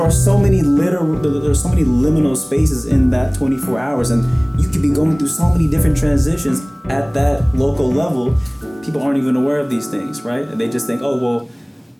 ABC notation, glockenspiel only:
X:1
M:4/4
L:1/16
Q:"Swing 16ths" 1/4=84
K:Edor
V:1 name="Glockenspiel"
g'3 e' c'2 d'6 d'2 z2 | f'3 e' c'2 e'6 e'2 z2 | g'3 e' c'2 d'6 d'2 z2 | f'3 e' c'2 e'6 e'2 z2 |]